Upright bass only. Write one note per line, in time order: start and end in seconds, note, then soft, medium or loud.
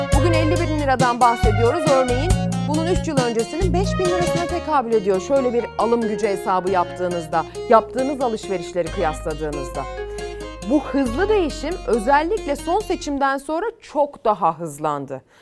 0.13 0.88 G#1 loud
1.43 1.62 G#1 loud
2.08 2.27 G#1 medium
2.30 3.05 A#1 loud
3.61 3.99 A#1 loud
4.04 4.24 C#2 medium
4.26 4.46 D#2 medium
4.49 6.64 D#2 medium
6.68 8.83 A#1 medium
8.87 11.02 G#1 medium
11.06 13.18 F#1 medium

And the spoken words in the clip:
Bugün 50 bin liradan bahsediyoruz örneğin. Bunun 3 yıl öncesinin 5 bin lirasına tekabül ediyor. Şöyle bir alım gücü hesabı yaptığınızda, yaptığınız alışverişleri kıyasladığınızda. Bu hızlı değişim özellikle son seçimden sonra çok daha hızlandı.